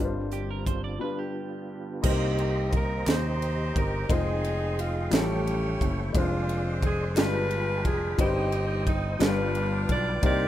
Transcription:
Already playing: G1 G2 D3 G3 C4 D4 F4 A#4 D#5
0.04 C5
0.32 G4, closed hi-hat
0.51 A#4
0.66 C5, kick, closed hi-hat
0.84 D5
0.99 G2 G3 B3 D4 F4 B4
1.19 G4
2.01 C2 C3 A#3 D#4 G4 C5 D#5 A#5, kick, crash
2.06 A#3 G4
2.38 ride
2.73 A#4, kick, ride
3.07 D#2 D#4 G4 C5, snare, clap, ride
3.42 ride
3.76 G1 A#4, kick, ride
4.09 F1 G#3 C4 D#4 F4 G#4 C5 C6, kick, ride
4.44 ride
4.79 F4, ride
5.11 A1 A2 F3 G3 C#4 E4 G4 G#4 A4 G5 C#6, snare, clap, ride
5.19 A4
5.47 ride
5.81 F#1, kick, ride
6.13 F1 G#3 C4 D4 F4 G#4 C5 D5 C6, kick, ride
6.49 ride
6.82 G#4, kick, ride
7.16 G1 G2 G3 G#3 D4 F4 G#4 B4 G5 B5, snare, clap, ride
7.51 ride
7.84 F1 G#4, kick, ride
8.18 G1 G2 G3 C4 D#4 G4 B4 C5 D#5 D#6, kick, ride
8.27 C5
8.52 ride
8.87 D#4, kick, ride
9.19 G1 G2 G3 D4 F4 B4 F5 D6, snare, clap, ride
9.55 ride
9.89 B1 D5, kick, ride
10.21 C2 C3 A#3 D#4 G4 A#4 C5 D5 C6, kick, ride

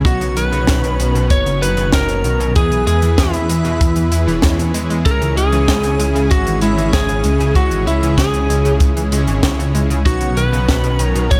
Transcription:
0.05 B1 B2 D#3 B3 C#4 D#4 F#4 C#5 F#5, kick, closed hi-hat
0.21 B1 C#3, closed hi-hat
0.37 B1 D#3 B4 B5, closed hi-hat
0.52 B1 C#3 B3 D#4 F#4 C#5, closed hi-hat
0.67 B1 B2, kick, snare, closed hi-hat
0.84 B1 B2, closed hi-hat
0.99 B1 D#3, closed hi-hat
1.15 B1 B2, closed hi-hat
1.30 F#1 B2 C#5 C#6, kick, closed hi-hat
1.46 F#1 C#3, closed hi-hat
1.62 F#1 D#3 B3 D#4 F#4 B4 C#5 B5, closed hi-hat
1.77 F#1 C#3, closed hi-hat
1.92 F#1 B2 A#4 A#5, kick, snare, closed hi-hat
2.09 F#1 B2, closed hi-hat
2.24 B1 D#3, closed hi-hat
2.40 B1 B2, closed hi-hat
2.56 E2 B2 E3 B3 E4 G#4 B4 E5 G#5, kick, closed hi-hat
2.71 B1 E3, closed hi-hat
2.87 E2 G#3 G#4 G#5, closed hi-hat
3.02 E2 E3 B3 E4 G#4 E5, closed hi-hat
3.18 E2 B2 E4 E5, kick, snare, closed hi-hat
3.33 E2 B2, closed hi-hat
3.49 E2 G#3, closed hi-hat
3.65 E2 B2, closed hi-hat
3.81 E2 B2, kick, closed hi-hat
3.96 E2 E3, closed hi-hat
4.12 E2 E4, closed hi-hat
4.27 E1 E3 B3 E4 G#4 C#5, closed hi-hat
4.42 E2 G#3 B3 E4 G#4 C#5, kick, snare, closed hi-hat
4.59 E2 B2, closed hi-hat
4.74 E2 G#3, closed hi-hat
4.90 E2 G#3, closed hi-hat
5.05 C#2 C#3 G#3 C#4 E4 A#4 C#5 A#5, kick, closed hi-hat
5.21 C#2 E3, closed hi-hat
5.37 C#2 G#3 G#4 G#5, closed hi-hat
5.52 C#2 E3 G#3 C#4 E4 C#5, closed hi-hat
5.68 C#2 C#3, kick, snare, closed hi-hat
5.83 C#2 C#3, closed hi-hat
5.99 C#2 G#3, closed hi-hat
6.15 C#2 C#3, closed hi-hat
6.31 G#1 C#3 F#4 F#5, kick, closed hi-hat
6.46 G#1 E3, closed hi-hat
6.61 G#1 G#3 C#4 E4 C#5 E5, closed hi-hat
6.78 G#1 E3, closed hi-hat
6.93 G#1 C#3 G#4 G#5, kick, snare, closed hi-hat
7.09 G#1 C#3, closed hi-hat
7.24 C#2 G#3, closed hi-hat
7.40 C#2 C#3, closed hi-hat
7.55 C#2 C#3 G#3 C#4 E4 F#4 C#5 F#5, kick, closed hi-hat
7.71 G#1 E3, closed hi-hat
7.87 C#2 G#3 E4 E5, closed hi-hat
8.03 C#2 E3 G#3 C#4 E4 C#5, closed hi-hat
8.18 C#2 C#3 G#4 G#5, kick, snare, closed hi-hat
8.34 C#2 C#3, closed hi-hat
8.50 C#2 G#3, closed hi-hat
8.65 C#2 C#3, closed hi-hat
8.80 C#2 C#3, kick, closed hi-hat
8.96 C#2 E3, closed hi-hat
9.12 C#2 G#3 C#4 E4 C#5, closed hi-hat
9.27 G#1 E3, closed hi-hat
9.43 C#2 C#3, kick, snare, closed hi-hat
9.59 C#2 C#3, closed hi-hat
9.75 C#2 G#3, closed hi-hat
9.90 C#2 C#3, closed hi-hat
10.06 B1 B2 D#3 B3 C#4 D#4 F#4 C#5 F#5, kick, closed hi-hat
10.21 B1 C#3, closed hi-hat
10.37 B1 D#3 B4 B5, closed hi-hat
10.53 B1 C#3 B3 D#4 F#4 C#5, closed hi-hat
10.68 B1 B2, kick, snare, closed hi-hat
10.84 B1 B2, closed hi-hat
10.99 B1 D#3 A#4 A#5, closed hi-hat
11.15 B1 B2, closed hi-hat
11.31 F#1 B2 C#5 C#6, kick, closed hi-hat

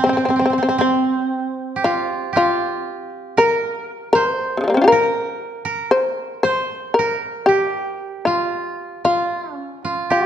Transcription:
Already playing: F4 G4
0.04 C4
0.09 C4
0.17 C4
0.25 C4
0.30 C4
0.36 C4
0.41 C4
0.46 C4
0.50 C4
0.58 C4
0.63 C4
0.69 C4
0.78 C4
1.76 G4
1.84 F4
2.33 F4 G4
2.37 F4
3.37 A#4
4.13 A#4 C5
4.34 C5
4.57 C3 C#3
4.64 F3 G3
4.70 A#3
4.74 C4 C#4
4.82 F4 G4
4.88 A#4
4.92 A#4
5.65 A#4
5.91 C5
6.43 C5
6.94 A#4
6.99 A#4
7.46 G4
7.94 F4
8.25 F4
9.05 F4
9.56 C#4
9.85 F4
10.10 G4

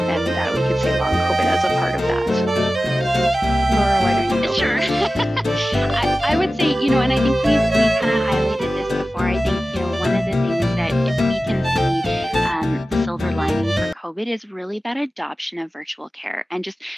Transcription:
Already playing: F2 F3 C4 D#4 A4
0.00 C5
0.14 A#4 D5
0.25 F3 C4 D#4 A4 C5 D#5
0.44 A#4 D5
0.54 C2 F3 C4 D#4 A4 C5
0.83 F3 C4 D#4 A4 C5 D#5
1.00 D#5 G5
1.11 F2 F3 C4 D#4 A4
1.42 F3 C4 D#4 A4
1.69 C2 F3 C4 D#4 A4
1.98 F3 C4 D#4 F4 A4 A#4
2.27 F#2 C3 F#3 A3 D#4 F#4 A4 C5
2.46 A4 D5
2.56 C3 F#3 A3 D#4 F#4
2.75 C5 D#5
2.84 C2 C3 F#3 A3 D#4 F#4
3.03 C5 F5
3.14 C3 F#3 A3 D#4 F#4
3.33 E5 G5
3.42 C2 C3 G3 A#3 E4 G4
3.71 C3 G3 A#3 E4 G4
4.00 G1 C3 G3 A#3 E4 G4
4.29 C3 G3 A#3 E4 G4 C5
4.57 D2 D3 F3 C4 D4 A4 D5
4.76 C5 E5
4.87 D3 F3 C4 D4 A4 D5 F5
5.05 C5 E5
5.15 A1 D3 F3 C4 D4 A4
5.44 D3 F3 C4 D4 A4 D5
5.72 G1 D3 F3 B3 D4 G4 B4 E5
5.90 D5 F5
6.02 D3 F3 B3 D4 G4 D5 G5
6.20 D5 F5
6.29 D2 D3 F3 B3 D4 G4
6.59 D3 F3 B3 D4 G4 B4
6.87 C2 C3 G3 A#3 E4 G4 C5
7.05 G4 C5
7.16 C3 G3 A#3 E4 G4
7.43 A1 C#3 E3 A3 C#4 G4 C#5 E5
7.72 C#3 E3 A3 C#4 G4 C#5 E5
8.00 D2 D3 F3 C4 D4 A4 C5
8.32 D3 F3 C4 D4 A4
8.59 G1 D3 F3 B3 D4 G4 B4
8.90 D3 F3 B3 D4 G4
9.17 C2 C3 G3 A#3 E4 G4
9.34 E5
9.45 D2 C3 G3 A#3 E4 G4 D5
9.74 E2 C3 G3 A#3 E4 G4 C5
9.93 D5
10.03 B1 C3 G3 A#3 E4 G4 E5
10.31 C2 C3 G3 A#3 E4 G4
10.48 E5, muted upright bass stroke
10.60 A#1 C3 G3 A#3 E4 G4 D5
10.89 C2 C3 G3 A#3 E4 G4 C5
11.07 D#5
11.18 G1 C3 G3 A#3 E4 G4 E5
11.46 F1 F3 C4 D#4 A4
11.65 A5
11.75 C2 F3 C4 D#4 A4 G5
11.93 muted upright bass stroke
12.04 A1 F3 C4 D#4 A4 F5
12.21 G5, muted upright bass stroke
12.33 A#1 F3 C4 D#4 A4 A5
12.50 muted upright bass stroke
12.61 C2 C3 G3 A#3 E4 G4
12.79 muted upright bass stroke
12.91 D2 C3 G3 A#3 E4 G4
13.19 E2 C3 G3 A#3 E4 G4
13.37 G4
13.48 G2 C3 G3 A#3 E4 G4 A#4
13.65 D5
13.76 F2 F3 C4 D#4 A4 D#5

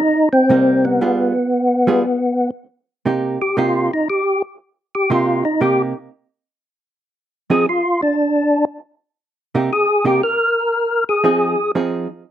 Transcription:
Already playing: D#4
0.33 C4
0.49 C3 G3 A#3 D#4
0.85 B3
1.01 G3 B3 F4 G#4
1.87 G3 B3 F4 G#4
3.06 C3 A#3 D#4 G4
3.42 G4
3.57 C3 A#3 D#4 F4 G4
3.94 D#4
4.10 G4
4.95 G4
5.10 C3 A#3 D#4 F4 G4
5.45 D#4
5.61 C3 A#3 D#4 G4
7.50 F3 C4 D#4 G#4
7.69 F4
8.02 D4
9.55 C3 A#3 D#4 G4
9.73 G#4
10.05 C3 A#3 D#4 G4
10.23 A#4
11.09 G#4
11.24 F3 C4 D#4 G#4
11.75 F3 C4 D#4 G#4

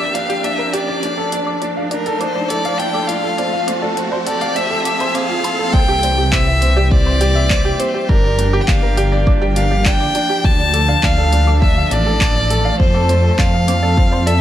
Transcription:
Already playing: G1 F3 A#3 D4 G4 A#4 E5, riser
0.00 D5
0.14 D4 D5 F5, closed hi-hat
0.29 G4, closed hi-hat
0.44 D4 D5 E5, closed hi-hat
0.59 A#4
0.73 G4 D5 D6, closed hi-hat
0.88 D5
1.03 D2 D4, closed hi-hat
1.17 A3 A4 D5
1.32 D4, closed hi-hat
1.47 A4 D6
1.57 A4
1.62 D2 D4 D5, closed hi-hat
1.77 F5
1.91 D4 A#4 D5, closed hi-hat
2.06 A4, closed hi-hat
2.20 D4 C5 D6, closed hi-hat
2.35 D5
2.49 A1 A4 D5, closed hi-hat
2.65 D5 F5, closed hi-hat
2.78 D4 G5, closed hi-hat
2.94 A4 D6
3.07 D4 D5 F5, closed hi-hat
3.24 A4
3.38 F2 C4 D5, closed hi-hat
3.53 F5
3.67 C4 D6, closed hi-hat
3.79 C4 A4 D5
3.97 F2 C4, closed hi-hat
4.12 C5 D5
4.26 A4 D5, closed hi-hat
4.41 F5 D6, closed hi-hat
4.56 C4 D5 E5, closed hi-hat
4.71 A4
4.85 A4 E5 D6, closed hi-hat
5.00 C5, closed hi-hat
5.14 C4 F5 D6, closed hi-hat
5.29 F4 A5
5.44 C2 A5 C6, closed hi-hat
5.59 A4 A5
5.73 C2 E3 C4 D5 G5, kick
5.88 G3 G4
6.03 C4 D5, closed hi-hat
6.18 G4
6.32 C4 G4 E5 D6, kick, clap
6.47 D5 E5
6.62 C4, closed hi-hat
6.77 G4 D5
6.91 C4 D5, kick
7.06 C5 D6
7.21 G4 D5, closed hi-hat
7.35 E5
7.50 C4 D5, kick, clap
7.65 G4
7.79 C4 C5 D6, closed hi-hat
7.94 G4 D5
8.09 G1 F3 D4 A#4, kick
8.19 D4
8.24 D5
8.34 A#3
8.38 D4, closed hi-hat
8.53 G4 D6
8.61 G5
8.67 G1 D4 D5 F5, kick, clap
8.83 A#4
8.97 G4 D5, closed hi-hat
9.12 D5
9.27 D4 D6, kick
9.41 G4 D5
9.56 D4 F5, closed hi-hat
9.71 G4 D5
9.85 D4 G5, kick, clap
10.00 D5 D6
10.15 D4 D5, closed hi-hat
10.29 G4
10.44 D2 D4 D5 A5, kick
10.59 D5
10.73 A3 A4 D6, closed hi-hat
10.88 D5 F5
10.96 A4
11.03 D2 D4 F5, kick, clap
11.18 A4 D5
11.33 D4, closed hi-hat
11.47 A4 D6
11.62 D4 D5 E5, kick
11.77 F5
11.91 A1 D4 D5, closed hi-hat
12.07 A4
12.21 D4 D6, kick, clap
12.36 D5
12.50 A4, closed hi-hat
12.65 D5 F5
12.80 F2 C4 C5, kick
12.94 A4 D6
13.09 C4 D5, closed hi-hat
13.24 A4
13.30 C4
13.38 F2 C4 D5 F5, kick, clap
13.54 F5
13.68 C4 D6, closed hi-hat
13.83 A4 D5
13.97 C4, kick
14.12 C5 D5
14.26 A4 D5 E5, closed hi-hat

